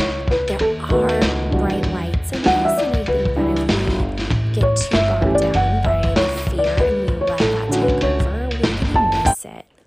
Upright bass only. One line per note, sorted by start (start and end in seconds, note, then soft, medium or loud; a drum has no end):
0.00 0.57 C#2 medium
0.60 1.19 D#2 medium
1.22 1.69 C#2 loud
1.72 muted upright bass stroke soft
1.83 2.30 E2 medium
2.33 muted upright bass stroke soft
2.46 3.04 D2 medium
3.08 3.66 C#2 medium
3.69 4.28 G1 medium
4.31 4.78 A1 loud
4.81 muted upright bass stroke soft
4.93 5.51 G1 medium
5.55 6.13 F#1 medium
6.16 6.75 C#2 medium
6.78 7.25 D2 loud
7.28 muted upright bass stroke soft
7.40 7.99 A1 medium
8.02 8.61 C#2 medium
8.64 9.23 F#1 medium
9.25 9.35 G1 loud